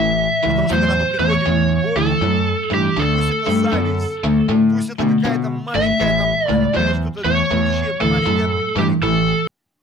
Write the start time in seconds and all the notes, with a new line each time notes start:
Already playing: A1 A2 E3 E5
0.43 C#2 A2 E3
0.69 E2 A2 F#3 C5
1.19 E2 A2 E3 C#5
1.46 E2 A2 E3
1.96 D2 A2 E3 A4
2.21 F#2 A2 F#3
2.70 G2 A2 E3 G4
2.96 D2 D3 A3 A4
3.46 G2 D3 A3
3.72 F#2 D3 B3
4.24 D2 D3 A3
4.48 A2 D3 A3
4.98 B2 D3 A3
5.25 B2 D3 B3
5.74 G#1 D3 A3 E5
6.00 A1 A2 E3
6.47 C#2 A2 E3 D5
6.74 E2 A2 F#3 C5
7.24 E2 A2 E3 C#5
7.50 E2 A2 E3
8.00 D2 A2 E3 A4
8.26 F#2 A2 F#3
8.76 G2 A2 E3 G4
9.02 A1 A2 E3 A4